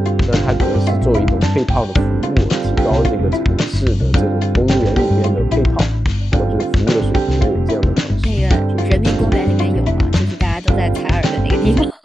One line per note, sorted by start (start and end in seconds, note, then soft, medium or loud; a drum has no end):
0.00 0.21 G2 loud
0.00 0.21 D3 medium
0.00 0.21 G3 medium
0.00 0.21 C4 medium
0.00 0.21 G4 loud
0.06 0.30 F4 medium
0.06 closed hi-hat medium
0.19 0.45 G1 medium
0.19 kick medium
0.19 snare soft
0.32 0.54 D3 medium
0.32 0.54 G3 medium
0.32 0.54 C4 medium
0.32 0.57 D4 medium
0.32 0.54 F4 medium
0.32 snare loud
0.32 closed hi-hat medium
0.47 0.59 G1 medium
0.47 snare soft
0.60 1.46 D3 medium
0.60 1.46 G3 medium
0.60 1.46 C4 medium
0.60 0.84 G4 medium
0.60 1.46 G4 medium
0.60 0.73 C5 medium
0.60 kick medium
0.60 open hi-hat medium
0.74 0.99 G2 medium
0.74 0.87 D5 medium
0.87 1.11 F4 medium
0.87 1.13 E5 medium
0.87 closed hi-hat medium
1.01 1.14 A#1 medium
1.14 1.44 F1 medium
1.14 1.38 E4 medium
1.14 1.40 F5 medium
1.14 closed hi-hat medium
1.28 kick medium
1.41 1.55 G2 medium
1.41 1.66 D4 medium
1.41 1.68 A5 medium
1.41 snare loud
1.41 closed hi-hat medium
1.56 snare soft
1.68 1.82 G1 medium
1.68 1.95 G5 medium
1.68 kick medium
1.68 open hi-hat medium
1.95 2.21 G1 medium
1.95 2.39 D3 medium
1.95 2.39 G3 medium
1.95 2.39 C4 medium
1.95 2.20 D4 medium
1.95 2.39 D4 medium
1.95 kick loud
1.95 closed hi-hat medium
2.23 2.47 F4 medium
2.23 closed hi-hat medium
2.36 2.49 G1 medium
2.36 kick medium
2.36 snare soft
2.50 2.72 D3 medium
2.50 2.72 G3 medium
2.50 2.72 C4 medium
2.50 2.74 D4 medium
2.50 2.72 F4 medium
2.50 muted fretless electric bass stroke soft
2.50 snare loud
2.50 closed hi-hat medium
2.64 2.77 G1 medium
2.77 3.63 D3 medium
2.77 3.63 G3 medium
2.77 3.63 C4 medium
2.77 3.63 F4 loud
2.77 3.02 G4 medium
2.77 muted fretless electric bass stroke soft
2.77 kick medium
2.77 open hi-hat medium
2.90 3.03 C2 medium
2.90 snare soft
3.05 3.29 F4 medium
3.05 kick medium
3.05 closed hi-hat medium
3.19 3.31 F1 medium
3.32 3.56 E4 medium
3.32 closed hi-hat medium
3.46 3.59 F1 medium
3.46 kick medium
3.59 3.83 D4 medium
3.59 snare medium
3.59 closed hi-hat medium
3.73 3.98 G1 medium
3.73 snare soft
3.87 kick medium
3.87 open hi-hat medium
4.00 4.15 C2 medium
4.14 4.57 G2 loud
4.14 4.57 D3 medium
4.14 4.57 G3 medium
4.14 4.57 C4 medium
4.14 4.38 D4 medium
4.14 4.58 F4 loud
4.14 kick loud
4.14 closed hi-hat medium
4.41 4.65 F4 medium
4.41 closed hi-hat medium
4.55 4.81 G1 medium
4.55 kick medium
4.68 4.90 D3 medium
4.68 4.90 G3 medium
4.68 4.90 C4 medium
4.68 4.93 D4 medium
4.68 4.91 G4 medium
4.68 snare loud
4.68 closed hi-hat medium
4.82 4.95 G1 medium
4.82 snare soft
4.96 5.82 D3 medium
4.96 5.82 G3 medium
4.96 5.82 C4 medium
4.96 5.20 G4 medium
4.96 5.82 G4 loud
4.96 kick medium
4.96 open hi-hat medium
5.10 5.35 G2 medium
5.24 5.48 F4 medium
5.24 closed hi-hat medium
5.37 5.50 A#1 medium
5.51 5.75 A#1 medium
5.51 5.75 E4 medium
5.51 closed hi-hat medium
5.65 kick medium
5.79 6.03 A1 medium
5.79 6.02 D4 medium
5.79 snare loud
5.79 closed hi-hat medium
6.06 6.30 G1 medium
6.06 kick medium
6.06 snare soft
6.06 open hi-hat medium
6.32 6.58 G1 medium
6.32 6.75 D3 medium
6.32 6.75 G3 medium
6.32 6.75 C4 medium
6.32 6.57 D4 medium
6.32 6.75 F4 medium
6.32 kick medium
6.32 closed hi-hat medium
6.60 6.83 F4 medium
6.60 muted fretless electric bass stroke soft
6.60 closed hi-hat medium
6.74 6.86 G1 medium
6.74 kick medium
6.74 snare soft
6.86 7.08 D3 medium
6.86 7.08 G3 medium
6.86 7.08 C4 medium
6.86 7.11 D4 medium
6.86 7.08 D4 medium
6.86 snare loud
6.86 closed hi-hat medium
7.01 7.13 G1 medium
7.14 7.99 D3 medium
7.14 8.00 G3 medium
7.14 8.00 C4 medium
7.14 7.38 G4 medium
7.14 8.00 G4 loud
7.14 muted fretless electric bass stroke soft
7.14 kick medium
7.14 open hi-hat medium
7.28 7.40 C2 medium
7.28 snare soft
7.41 7.65 F4 medium
7.41 kick medium
7.41 closed hi-hat medium
7.55 7.67 F1 medium
7.69 7.92 E4 medium
7.69 closed hi-hat medium
7.83 7.95 F1 medium
7.83 kick medium
7.96 8.20 D4 medium
7.96 snare loud
7.96 closed hi-hat medium
8.10 8.35 G1 medium
8.24 kick medium
8.24 open hi-hat medium
8.37 8.52 C2 medium
8.51 8.93 G2 loud
8.51 8.93 D3 medium
8.51 8.93 G3 medium
8.51 8.93 C4 medium
8.51 8.75 D4 medium
8.51 8.94 G4 medium
8.51 kick loud
8.51 closed hi-hat medium
8.78 9.02 F4 medium
8.78 closed hi-hat medium
8.92 9.17 G1 medium
8.92 kick medium
9.05 9.26 D3 medium
9.05 9.26 G3 medium
9.05 9.26 C4 medium
9.05 9.29 D4 medium
9.05 9.26 F4 medium
9.05 snare medium
9.05 closed hi-hat medium
9.19 9.31 G1 medium
9.31 10.17 D3 medium
9.31 10.17 G3 medium
9.31 10.17 C4 medium
9.31 10.17 D4 loud
9.31 9.56 G4 medium
9.31 kick medium
9.31 open hi-hat medium
9.46 9.71 G2 medium
9.59 9.83 F4 medium
9.59 closed hi-hat medium
9.74 9.86 A#1 medium
9.86 10.17 F1 medium
9.86 10.10 E4 medium
9.86 closed hi-hat medium
10.00 kick medium
10.13 10.27 G2 medium
10.13 10.38 D4 medium
10.13 snare medium
10.13 closed hi-hat medium
10.29 snare soft
10.40 10.54 G1 loud
10.40 kick medium
10.40 open hi-hat medium
10.68 10.93 G1 medium
10.68 11.11 D3 medium
10.68 11.11 G3 medium
10.68 11.12 C4 medium
10.68 10.93 D4 medium
10.68 11.12 F4 loud
10.68 kick loud
10.68 closed hi-hat medium
10.95 11.20 F4 medium
10.95 muted fretless electric bass stroke soft
10.95 closed hi-hat medium
11.09 11.22 G1 medium
11.09 kick medium
11.09 snare soft
11.23 11.45 D3 medium
11.23 11.45 G3 medium
11.23 11.45 C4 medium
11.23 11.47 D4 medium
11.23 11.45 G4 medium
11.23 muted fretless electric bass stroke soft
11.23 snare loud
11.23 closed hi-hat medium
11.37 11.49 G1 medium
11.50 11.90 D3 medium
11.50 11.90 G3 medium
11.50 11.90 C4 medium
11.50 11.90 D4 medium
11.50 11.74 G4 medium
11.50 kick medium
11.50 open hi-hat medium
11.64 11.77 C2 medium
11.77 11.90 F4 medium
11.77 kick medium
11.77 closed hi-hat medium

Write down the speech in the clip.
那它可能是作为一种配套的服务，提高这个城市的这种公园里面的配套或者服务的水平，那有这样的方式。那个人民公园里面有吗？就是大家都在采耳的那个地方？